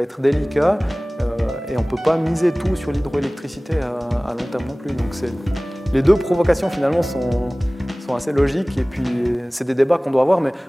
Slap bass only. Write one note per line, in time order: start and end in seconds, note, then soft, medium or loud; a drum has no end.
0.32 0.69 D2 medium
0.80 0.88 E2 medium
1.20 muted slap bass stroke soft
1.39 1.47 D2 medium
1.68 muted slap bass stroke soft
1.78 1.93 C#2 medium
2.07 muted slap bass stroke soft
2.26 2.34 D2 medium
2.55 2.63 C#2 medium
2.65 3.02 D2 loud
3.13 3.21 E2 medium
3.53 muted slap bass stroke soft
3.72 3.80 D2 medium
4.01 muted slap bass stroke soft
4.11 4.25 C#2 medium
4.41 muted slap bass stroke soft
4.59 4.67 D2 medium
4.89 4.97 D#2 medium
4.98 5.35 E2 loud
5.47 5.54 F#2 medium
5.86 muted slap bass stroke soft
6.05 6.13 E2 medium
6.34 muted slap bass stroke soft
6.44 6.59 D2 medium
6.73 muted slap bass stroke soft
6.92 7.00 E2 medium
7.03 7.62 C2 medium
7.80 7.88 C2 medium
8.19 muted slap bass stroke soft
8.38 8.46 D2 medium
8.67 8.75 C2 medium
8.77 8.92 B1 medium
8.96 9.04 C2 medium
9.06 9.21 C3 loud
9.25 9.33 C2 medium